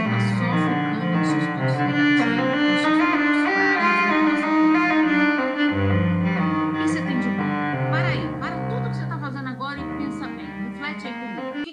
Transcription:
0.06 A#2 G3
0.36 F3
0.52 D#3
0.67 D3
0.99 F3
1.14 D#3
1.28 D3
1.59 C3
1.77 D3
1.90 D4
2.21 A#3
2.38 C4
2.53 D4
2.84 D#4
3.01 F4
3.15 D4
3.47 G4
3.78 G#3 F4
4.11 D#4
4.27 D4
4.43 D#4
4.74 F4
4.90 D#4
5.05 D4
5.38 C4
5.57 D4
5.72 G2
5.90 F3
6.23 G3
6.39 D#3
6.72 D#3
6.89 F3
7.05 G3
7.39 D3
7.72 C3
8.06 D#2
8.41 C2
9.77 D#2
9.92 G#3
10.25 A#3
10.41 G3
10.74 G3
10.89 G#3
11.05 A#3
11.38 C4
11.55 D4

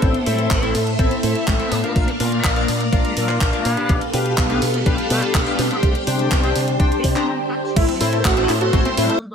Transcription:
Already playing: C4 E4 A4 C5 E5
0.02 A1 A3 A4 E5, kick, closed hi-hat
0.14 closed hi-hat
0.26 A2 C4 E4 A4 E5, open hi-hat
0.39 closed hi-hat
0.51 A1, kick, clap, closed hi-hat
0.63 C4 E4 A4 E5, closed hi-hat
0.75 A2, open hi-hat
0.87 closed hi-hat
0.99 A1 C4 E4 A4 E5, kick, closed hi-hat
1.11 closed hi-hat
1.23 A2 C4 E4 A4 E5, open hi-hat
1.35 closed hi-hat
1.47 A1, kick, clap, closed hi-hat
1.59 C4 E4 A4 E5, closed hi-hat
1.72 A2, open hi-hat
1.84 D4 F4 A#4 F5, closed hi-hat
1.96 A#1 A#3 A#4 D5 F5, kick, closed hi-hat
2.08 closed hi-hat
2.20 A#2 D4 F4 A#4 F5, open hi-hat
2.32 closed hi-hat
2.44 A#1, kick, clap, closed hi-hat
2.56 D4 F4 A#4 F5, closed hi-hat
2.68 A#2, open hi-hat
2.81 closed hi-hat
2.92 A#1 D4 F4 A#4 F5, kick, closed hi-hat
3.05 closed hi-hat
3.17 A#2 D4 F4 A#4 F5, open hi-hat
3.29 clap, closed hi-hat
3.41 A#1, kick, clap, closed hi-hat
3.53 D4 F4 A#4 F5, closed hi-hat
3.65 A#2, open hi-hat
3.77 D4 G4 B4 F5, closed hi-hat
3.89 B1 B3 G4 A4, kick, closed hi-hat
4.01 closed hi-hat
4.13 B2 D4 G4 B4 F5, open hi-hat
4.26 closed hi-hat
4.38 B1, kick, clap, closed hi-hat
4.50 D4 G4 B4 F5, closed hi-hat
4.62 B2, open hi-hat
4.74 closed hi-hat
4.86 B1 D4 G4 B4 F5, kick, closed hi-hat
4.98 closed hi-hat
5.10 B2 D4 G4 B4 F5, open hi-hat
5.22 closed hi-hat
5.35 B1, kick, clap, closed hi-hat
5.47 D4 G4 B4 F5, closed hi-hat
5.59 B2, open hi-hat
5.71 D4 G4 C5 G5, closed hi-hat
5.83 C2 D4 C5, kick, closed hi-hat
5.95 closed hi-hat
6.07 C3 D4 G4 C5 G5, open hi-hat
6.19 closed hi-hat
6.31 C2, kick, clap, closed hi-hat
6.43 D4 G4 C5 G5, closed hi-hat
6.55 C3, open hi-hat
6.68 closed hi-hat
6.80 C2 D4 G4 C5 G5, kick, closed hi-hat
6.92 closed hi-hat
7.04 C3, kick, open hi-hat
7.16 D4 G4 C5 A#5, clap, closed hi-hat
7.76 A1 A3 E4 C5 E5 A5 E6, kick, closed hi-hat, crash
7.89 C4, closed hi-hat
8.01 A2 A3 C4 E4 C5, open hi-hat
8.13 A4, closed hi-hat
8.25 A1 A3 F#4, kick, clap, closed hi-hat
8.37 A3 C4 E4 C5, closed hi-hat
8.49 A2 E4, clap, open hi-hat
8.61 F#4 A4, closed hi-hat
8.73 A1 A3 C4 E4 C5, kick, closed hi-hat
8.85 C4, closed hi-hat
8.97 A2 A3 C4 E4 C5, open hi-hat
9.10 A4, closed hi-hat

